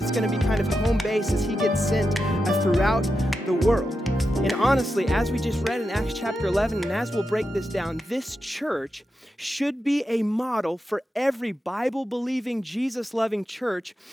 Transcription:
0.00 0.38 A#2 medium
0.00 0.38 D#3 medium
0.00 0.39 G#3 medium
0.00 0.41 G#3 medium
0.00 0.38 A#3 medium
0.00 0.39 C4 medium
0.00 0.44 C4 medium
0.00 0.44 D#4 medium
0.00 0.43 F4 medium
0.00 0.44 G4 loud
0.00 0.39 G#4 loud
0.00 2.71 G5 medium
0.13 shaker medium
0.29 shaker soft
0.41 0.82 G1 medium
0.41 2.72 D3 medium
0.41 1.26 D3 medium
0.41 2.73 F3 medium
0.41 1.25 G#3 medium
0.41 2.72 G#3 medium
0.41 1.26 B3 medium
0.41 2.72 B3 medium
0.41 1.27 F4 medium
0.41 1.27 G4 loud
0.41 kick loud
0.41 shaker soft
0.57 finger snap soft
0.70 1.26 D#5 loud
0.70 kick medium
0.70 shaker medium
0.85 0.97 G1 loud
0.85 kick loud
0.85 shaker soft
1.00 finger snap loud
1.00 shaker soft
1.27 1.41 G2 medium
1.27 2.71 G#3 medium
1.27 2.71 B3 medium
1.27 2.71 D4 medium
1.27 2.72 F4 medium
1.27 2.72 G#4 loud
1.27 kick loud
1.27 shaker medium
1.44 shaker soft
1.58 2.19 D5 loud
1.58 shaker soft
1.74 2.33 G1 loud
1.87 shaker medium
2.02 shaker soft
2.16 2.48 C5 loud
2.16 finger snap loud
2.16 shaker soft
2.32 2.71 G2 medium
2.46 2.74 D5 loud
2.46 shaker medium
2.61 shaker soft
2.73 3.15 C2 loud
2.73 5.05 D#3 medium
2.73 3.58 A#3 medium
2.73 5.05 A#3 medium
2.73 3.58 C4 medium
2.73 5.06 C4 medium
2.73 3.59 D#4 medium
2.73 5.05 F4 medium
2.73 3.59 F4 medium
2.73 3.59 G4 loud
2.73 5.05 C5 medium
2.73 4.46 D#5 loud
2.73 kick loud
2.73 shaker soft
3.04 shaker medium
3.19 3.31 C2 loud
3.19 shaker soft
3.33 finger snap loud
3.33 shaker soft
3.60 3.74 G1 medium
3.60 4.32 A#3 medium
3.60 4.32 C4 medium
3.60 4.32 D#4 medium
3.60 4.33 F4 medium
3.60 4.33 A#4 medium
3.60 kick loud
3.60 shaker medium
3.77 shaker soft
3.91 shaker soft
4.06 4.46 C2 loud
4.06 finger snap soft
4.20 kick medium
4.20 shaker medium
4.35 4.46 A#3 medium
4.35 4.46 D4 medium
4.35 4.46 D#4 medium
4.35 4.47 F4 medium
4.35 4.47 G4 loud
4.35 shaker soft
4.49 5.04 A#3 medium
4.49 5.04 D4 medium
4.49 5.05 D#4 medium
4.49 5.05 F4 medium
4.49 5.05 G4 loud
4.49 finger snap loud
4.49 shaker soft
4.64 4.76 C2 medium
4.79 shaker medium
4.94 shaker soft
5.07 5.48 D#2 medium
5.07 5.91 A#3 medium
5.07 5.92 D4 medium
5.07 5.92 D#4 medium
5.07 5.93 F4 medium
5.07 5.93 G4 medium
5.07 5.66 A#4 medium
5.07 9.75 F6 medium
5.07 kick loud
5.07 shaker soft
5.38 shaker medium
5.52 5.64 D#2 medium
5.52 shaker soft
5.66 6.25 G4 medium
5.66 finger snap loud
5.66 shaker soft
5.94 6.08 A#1 medium
5.94 7.10 A#3 medium
5.94 7.10 D4 medium
5.94 7.10 D#4 medium
5.94 7.11 F4 medium
5.94 7.11 A#4 loud
5.94 kick loud
5.94 shaker medium
6.11 shaker soft
6.25 6.71 A#4 medium
6.25 shaker soft
6.40 6.98 D#2 loud
6.53 kick medium
6.53 shaker medium
6.69 6.85 G#4 medium
6.69 shaker soft
6.83 7.12 D5 loud
6.83 finger snap medium
6.83 shaker soft
6.98 7.37 A#2 medium
7.12 9.12 D#5 medium
7.12 shaker medium
7.27 shaker soft
7.39 7.81 A#1 medium
7.39 8.24 G#3 medium
7.39 8.24 C4 medium
7.39 8.25 D#4 medium
7.39 8.25 F4 medium
7.39 8.26 G4 medium
7.39 shaker soft
7.70 shaker medium
7.85 7.97 A#1 medium
7.85 shaker soft
7.99 finger snap loud
7.99 shaker soft
8.27 8.41 A#2 medium
8.27 9.70 G#3 medium
8.27 9.70 C4 medium
8.27 9.71 D#4 medium
8.27 9.71 F4 medium
8.27 9.71 G#4 medium
8.27 kick loud
8.27 shaker medium
8.43 shaker soft
8.58 shaker soft
8.72 9.31 A#1 medium
8.72 finger snap soft
8.86 kick medium
8.86 shaker medium
9.02 shaker soft
9.16 finger snap medium
9.16 shaker soft
9.31 9.70 A#2 medium
9.44 kick medium
9.44 shaker medium
9.60 shaker soft

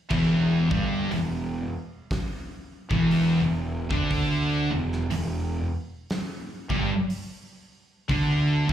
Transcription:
0.10 0.67 E1 medium
0.10 0.69 E2 medium
0.10 0.70 E3 loud
0.10 kick medium
0.10 crash loud
0.71 1.08 G1 medium
0.71 1.10 G2 medium
0.71 1.10 G3 loud
0.71 kick loud
1.11 1.67 E1 medium
1.11 1.59 E2 medium
1.11 open hi-hat medium
2.11 kick loud
2.11 snare loud
2.11 open hi-hat medium
2.91 3.37 E1 loud
2.91 3.39 E2 medium
2.91 3.40 E3 loud
2.91 kick loud
3.11 open hi-hat medium
3.41 3.88 E1 medium
3.41 3.83 E2 medium
3.91 4.67 D2 medium
3.91 4.69 D3 medium
3.91 4.69 D4 medium
3.91 kick loud
4.11 kick loud
4.11 open hi-hat medium
4.71 5.08 E1 medium
4.71 5.02 E2 medium
4.92 snare soft
5.10 5.66 E1 medium
5.10 5.59 E2 medium
5.10 open hi-hat medium
6.10 snare loud
6.10 open hi-hat medium
6.70 6.89 G1 loud
6.70 6.89 G2 medium
6.70 6.89 G3 loud
6.70 kick loud
7.10 open hi-hat medium
8.09 8.65 D2 loud
8.09 8.67 D3 medium
8.09 8.68 D4 loud
8.09 kick loud
8.09 open hi-hat medium
8.69 8.72 E3 loud

